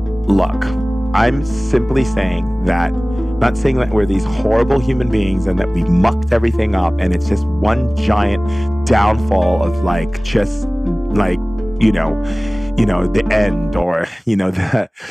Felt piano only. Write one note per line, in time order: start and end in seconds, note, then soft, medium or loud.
0.00 0.29 A3 medium
0.00 2.94 B3 medium
0.00 0.53 C4 medium
0.00 1.26 E4 medium
0.06 0.19 A4 medium
0.29 0.43 A3 medium
0.53 0.76 C4 loud
0.77 1.00 A3 medium
1.26 1.48 E4 medium
1.50 1.63 A3 medium
1.74 1.87 A4 loud
1.98 2.11 A3 medium
2.22 2.35 A3 medium
2.70 2.93 C4 medium
2.94 3.17 B3 medium
3.18 3.41 E4 medium
3.42 3.56 A3 medium
3.90 4.03 A4 medium
4.14 4.28 A3 medium
4.38 4.61 C4 loud
4.62 4.85 A3 medium
5.10 5.33 E4 medium
5.34 5.47 A3 medium
5.57 5.71 A4 medium
5.81 5.95 A3 medium
6.05 6.19 A3 medium
6.53 6.76 F4 medium
6.77 7.00 D4 medium
7.01 7.24 A4 medium
7.25 7.39 A3 medium
7.73 7.87 D5 medium
7.97 8.11 A3 medium
8.21 8.44 F4 medium
8.45 8.68 A3 medium
8.94 9.16 A4 medium
9.17 9.31 A3 medium
9.42 9.55 D5 loud
9.66 9.88 F4 medium
9.90 10.03 A3 medium
10.38 10.61 D4 medium
10.62 10.85 C4 medium
10.86 11.09 F4 medium
11.10 11.24 A3 medium
11.58 11.72 A4 medium
11.82 11.95 A3 medium
12.06 12.29 D4 medium
12.30 12.53 A3 medium
12.78 13.01 F4 medium
13.02 13.25 D4 medium
13.26 13.49 A3 loud
13.50 13.72 D4 medium
13.73 13.82 A3 medium